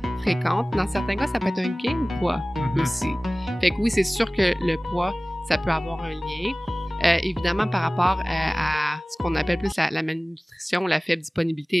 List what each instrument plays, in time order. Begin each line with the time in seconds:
0.04 808-style bass B1, synth pluck B2, clean electric guitar B5
0.27 808-style bass B2, synth pluck B2, clean electric guitar F#5
0.50 clean electric guitar G#5
0.72 808-style bass B1, synth pluck D#3, clean electric guitar A#5
0.95 synth pluck B2, clean electric guitar B5
1.18 synth pluck B2, clean electric guitar B5
1.41 synth pluck F#3, clean electric guitar A#5
1.64 synth pluck B3
1.87 808-style bass B1, synth pluck B2, clean electric guitar B5
2.10 synth pluck B2, clean electric guitar F#5
2.33 clean electric guitar G#5
2.56 synth pluck D#3, clean electric guitar A#5
2.79 synth pluck B2, clean electric guitar B5
3.01 808-style bass B1, synth pluck B2, clean electric guitar B5
3.24 synth pluck F#3, clean electric guitar A#5
3.47 808-style bass B2, synth pluck B3
3.59 808-style bass B1
3.70 808-style bass G#1, clean electric guitar G#4
3.93 808-style bass F#1, clean electric guitar F#4
4.16 clean electric guitar G#4
4.39 808-style bass G#1, clean electric guitar A#4
4.62 clean electric guitar B4
4.85 clean electric guitar B4
5.07 clean electric guitar A#4
5.53 808-style bass G#1, clean electric guitar G#4
5.76 clean electric guitar F#4
5.99 clean electric guitar G#4
6.22 clean electric guitar A#4
6.45 clean electric guitar B4
6.68 808-style bass G#1, clean electric guitar B4
6.91 clean electric guitar A#4
7.02 808-style bass D#2
7.19 808-style bass G#1
7.37 808-style bass B1, clean electric guitar B4
7.59 808-style bass B2, clean electric guitar F#4
7.82 clean electric guitar G#4
8.05 808-style bass B1, clean electric guitar A#4
8.28 clean electric guitar B4
8.51 clean electric guitar B4
8.74 clean electric guitar A#4
9.20 808-style bass B1, clean electric guitar B4
9.43 clean electric guitar F#4
9.65 clean electric guitar G#4